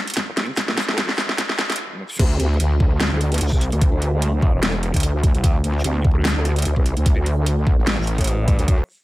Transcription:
0.07 closed hi-hat medium
0.10 closed hi-hat medium
0.14 kick loud
0.14 snare medium
0.14 closed hi-hat medium
0.17 closed hi-hat medium
0.37 snare medium
0.37 closed hi-hat medium
0.57 kick medium
0.57 snare medium
0.57 closed hi-hat medium
0.68 snare medium
0.77 snare medium
0.77 closed hi-hat medium
0.89 snare medium
0.98 kick loud
0.98 snare loud
0.98 closed hi-hat medium
1.09 snare medium
1.18 snare medium
1.29 snare medium
1.38 kick loud
1.38 snare loud
1.38 closed hi-hat medium
1.49 snare medium
1.59 snare loud
1.59 closed hi-hat medium
1.70 snare loud
1.70 closed hi-hat soft
1.72 closed hi-hat medium
1.76 closed hi-hat medium
2.19 2.38 D2 medium
2.19 kick loud
2.19 closed hi-hat medium
2.19 crash loud
2.40 2.58 D2 medium
2.40 closed hi-hat medium
2.60 2.79 D2 medium
2.60 closed hi-hat medium
2.80 3.10 D2 loud
2.80 kick loud
3.00 snare loud
3.00 closed hi-hat medium
3.11 3.40 D2 loud
3.21 closed hi-hat medium
3.32 closed hi-hat medium
3.34 closed hi-hat medium
3.38 closed hi-hat medium
3.41 3.50 D2 loud
3.41 closed hi-hat medium
3.52 3.71 C2 loud
3.52 kick medium
3.61 closed hi-hat medium
3.72 4.52 D2 medium
3.72 closed hi-hat soft
3.81 kick loud
3.81 closed hi-hat medium
4.02 closed hi-hat medium
4.22 closed hi-hat medium
4.42 kick loud
4.53 4.92 E1 loud
4.63 snare loud
4.63 closed hi-hat medium
4.83 closed hi-hat medium
4.94 5.33 D2 loud
4.94 kick medium
4.94 closed hi-hat medium
4.96 closed hi-hat medium
5.00 closed hi-hat medium
5.03 closed hi-hat medium
5.23 kick loud
5.23 closed hi-hat medium
5.34 5.42 C2 medium
5.34 closed hi-hat soft
5.44 5.62 D2 medium
5.44 kick loud
5.44 closed hi-hat medium
5.64 5.83 D2 loud
5.64 closed hi-hat medium
5.84 6.03 D2 loud
5.84 closed hi-hat medium
6.04 6.34 D2 medium
6.04 kick loud
6.25 snare loud
6.25 closed hi-hat medium
6.36 6.64 D2 loud
6.45 closed hi-hat medium
6.56 closed hi-hat soft
6.59 closed hi-hat medium
6.62 6.75 D2 medium
6.62 closed hi-hat medium
6.65 closed hi-hat medium
6.76 6.95 C2 loud
6.76 kick medium
6.86 closed hi-hat medium
6.97 7.76 D2 medium
6.97 closed hi-hat soft
7.06 kick loud
7.06 closed hi-hat medium
7.26 closed hi-hat medium
7.46 closed hi-hat medium
7.67 kick loud
7.78 7.96 A1 loud
7.87 snare loud
7.87 closed hi-hat medium
7.98 8.57 A1 loud
8.07 closed hi-hat medium
8.18 kick medium
8.18 closed hi-hat soft
8.21 closed hi-hat medium
8.24 closed hi-hat medium
8.27 closed hi-hat medium
8.48 kick loud
8.48 closed hi-hat medium
8.59 8.67 D2 loud
8.59 closed hi-hat soft
8.68 8.84 D2 medium
8.68 kick loud
8.68 closed hi-hat medium

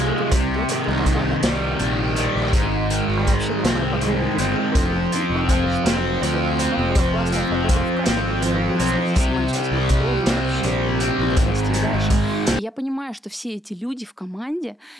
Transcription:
0.00 0.10 C2 medium
0.00 2.33 F2 medium
0.00 0.32 C3 medium
0.00 0.32 F3 medium
0.00 0.32 G#3 medium
0.31 0.63 C2 loud
0.31 2.17 C3 medium
0.31 kick medium
0.31 closed hi-hat medium
0.69 1.05 D#3 medium
0.69 closed hi-hat medium
0.88 1.34 C2 medium
1.06 1.79 D#3 medium
1.06 kick medium
1.06 closed hi-hat medium
1.43 1.74 C2 medium
1.43 2.16 G3 medium
1.43 snare loud
1.43 closed hi-hat medium
1.79 2.26 A#1 medium
1.79 2.54 D#3 medium
1.79 closed hi-hat medium
2.16 2.53 G3 medium
2.16 closed hi-hat soft
2.36 2.51 A#1 medium
2.53 3.00 G#1 medium
2.53 4.38 G#2 medium
2.53 kick loud
2.53 closed hi-hat medium
2.90 4.74 D#3 medium
2.90 closed hi-hat medium
3.08 3.39 G#1 medium
3.27 4.02 G#3 medium
3.27 kick medium
3.27 closed hi-hat soft
3.64 4.26 C2 medium
3.64 4.38 C4 medium
3.64 snare loud
3.64 closed hi-hat medium
4.01 4.75 G#3 medium
4.01 closed hi-hat medium
4.38 4.53 G1 medium
4.38 5.13 C4 medium
4.38 closed hi-hat medium
4.75 5.06 F1 medium
4.75 5.49 F3 medium
4.75 kick medium
4.75 closed hi-hat medium
5.12 5.86 C4 medium
5.12 closed hi-hat medium
5.30 5.76 F1 medium
5.49 6.22 F3 medium
5.49 kick medium
5.49 closed hi-hat medium
5.85 6.16 F1 medium
5.85 6.59 C4 medium
5.85 snare loud
5.85 closed hi-hat medium
6.22 6.68 D2 medium
6.22 6.95 F3 medium
6.22 closed hi-hat medium
6.59 7.33 C4 medium
6.59 closed hi-hat medium
6.77 6.93 F1 medium
6.95 7.42 F1 loud
6.95 7.69 F3 medium
6.95 kick loud
6.95 closed hi-hat medium
7.32 8.05 C4 medium
7.32 closed hi-hat medium
7.50 7.81 F1 medium
7.69 8.41 F3 medium
7.69 kick medium
7.69 closed hi-hat medium
8.06 8.68 G#1 medium
8.06 8.79 C4 medium
8.06 snare loud
8.06 closed hi-hat medium
8.42 9.16 F3 medium
8.42 closed hi-hat medium
8.79 8.95 B1 medium
8.79 10.27 C4 medium
8.79 closed hi-hat medium
9.16 9.47 C2 loud
9.16 11.00 C3 medium
9.16 kick loud
9.16 closed hi-hat medium
9.53 9.90 G3 medium
9.53 closed hi-hat medium
9.71 10.18 C2 medium
9.89 10.63 G3 medium
9.89 kick medium
9.89 closed hi-hat medium
10.26 10.57 C2 medium
10.26 11.00 C4 medium
10.26 snare loud
10.26 closed hi-hat medium
10.63 11.09 A#1 medium
10.63 11.37 G3 medium
10.63 closed hi-hat medium
11.00 12.47 C4 medium
11.00 closed hi-hat medium
11.19 11.34 A#1 medium
11.37 11.83 G#1 loud
11.37 12.59 G#2 medium
11.37 kick loud
11.37 closed hi-hat medium
11.74 12.59 D#3 medium
11.74 closed hi-hat medium
11.93 12.23 G#1 medium
12.10 12.59 G#3 medium
12.10 kick medium
12.10 closed hi-hat medium
12.47 12.59 C2 medium
12.47 12.59 C4 medium
12.47 snare loud
12.47 closed hi-hat medium

